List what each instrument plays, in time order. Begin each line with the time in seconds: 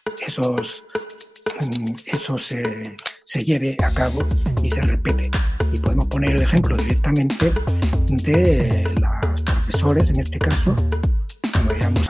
0.07 cross-stick, shaker
0.17 shaker
0.32 shaker
0.43 shaker
0.57 cross-stick, shaker
0.69 shaker
0.95 cross-stick, shaker
1.10 shaker
1.20 shaker
1.36 shaker
1.46 cross-stick, shaker
1.62 shaker
1.72 shaker
1.87 shaker
1.98 shaker
2.13 cross-stick, shaker
2.24 shaker
2.39 shaker
2.50 shaker
2.64 cross-stick, shaker
3.79 log drum bass D2, kick, crash, shaker
3.94 shaker
4.05 shaker
4.20 log drum bass D2, cross-stick, shaker
4.31 kick, shaker
4.46 mid tom, shaker
4.57 log drum bass D2, shaker
4.71 cross-stick, shaker
4.83 kick, shaker
5.09 log drum bass C2, cross-stick, shaker
5.24 shaker
5.34 kick, clap, shaker
5.49 shaker
5.60 log drum bass D2, cross-stick, open hi-hat, shaker
5.76 shaker
5.86 log drum bass C2, kick, shaker
6.01 shaker
6.12 shaker
6.27 log drum bass C2, cross-stick, shaker
6.38 kick, shaker
6.53 mid tom, shaker
6.64 log drum bass C2, shaker
6.78 cross-stick, snare, shaker
6.89 kick, shaker
7.16 shaker
7.30 snare, shaker
7.41 log drum bass C2, kick, clap, shaker
7.56 cross-stick, shaker
7.67 log drum bass F2, open hi-hat, shaker
7.82 log drum bass D2, snare, shaker
7.93 log drum bass F2, kick, shaker
8.07 shaker
8.19 shaker
8.34 log drum bass F2, cross-stick, shaker
8.45 kick, shaker
8.60 mid tom, shaker
8.71 log drum bass F2, shaker
8.85 cross-stick, shaker
8.96 kick, shaker
9.22 log drum bass D#2, cross-stick, shaker
9.37 shaker
9.48 kick, clap, shaker
9.63 shaker
9.74 log drum bass F2, cross-stick, open hi-hat, shaker
9.89 shaker
10.00 log drum bass D#2, kick, shaker
10.14 shaker
10.25 shaker
10.41 log drum bass D#2, cross-stick, shaker
10.52 kick, clap, shaker
10.67 mid tom, shaker
10.77 log drum bass D#2, shaker
10.92 cross-stick, shaker
11.03 kick, shaker
11.30 shaker
11.44 snare, shaker
11.55 log drum bass D#2, kick, clap, shaker
11.70 cross-stick, shaker
11.81 log drum bass F#2, open hi-hat, shaker
11.96 log drum bass D#2, snare, shaker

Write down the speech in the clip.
esos, mm, eso se, se lleve a cabo y se respete. Y podemos poner el ejemplo directamente de los profesores, en este caso, como ya hemos